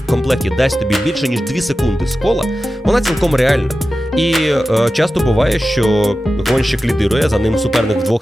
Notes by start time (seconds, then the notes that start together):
0.08 C#2 D#3 G4, closed hi-hat
0.30 F3 G#4, closed hi-hat
0.40 C#2, closed hi-hat
0.51 A#4
0.72 C#4 C5
0.93 D#4, clap
1.15 C#4
1.25 closed hi-hat
1.36 G#3 A#4, closed hi-hat
1.47 closed hi-hat
1.57 F3
1.79 F1 F2 G#4, closed hi-hat
2.00 F1 C3 A#4
2.11 closed hi-hat
2.21 C5
2.42 G#3 A#4, closed hi-hat
2.64 C4, closed hi-hat
2.85 F1 G#3 G#4
3.06 F3 G4, clap, closed hi-hat
3.17 F1, closed hi-hat
3.24 C3, closed hi-hat
3.31 closed hi-hat
3.38 closed hi-hat
3.49 C2 C3 G4, closed hi-hat
3.70 C#2 D#3 G#4, closed hi-hat
3.81 C2, closed hi-hat
3.91 A#4
4.13 C4 C5
4.34 C5, clap
4.55 C4
4.66 closed hi-hat
4.77 G3 A#4, closed hi-hat
4.87 closed hi-hat
4.98 D#3
5.19 G#1 G#2 G#4, closed hi-hat
5.40 G#1 C3 A#4
5.52 closed hi-hat
5.62 C5
5.83 G#3 A#4, closed hi-hat
6.04 C2 C4, closed hi-hat
6.15 G#1
6.25 G#1 G#3 G#4
6.47 D#3 G4, clap, closed hi-hat
6.57 G#1, closed hi-hat
6.68 C3
6.79 closed hi-hat
6.89 C#2 D#3 G4, closed hi-hat, swell
7.11 F3 G#4, closed hi-hat
7.21 C#2, closed hi-hat
7.32 A#4
7.53 C#4 C5
7.74 D#4, clap
7.96 C#4
8.06 closed hi-hat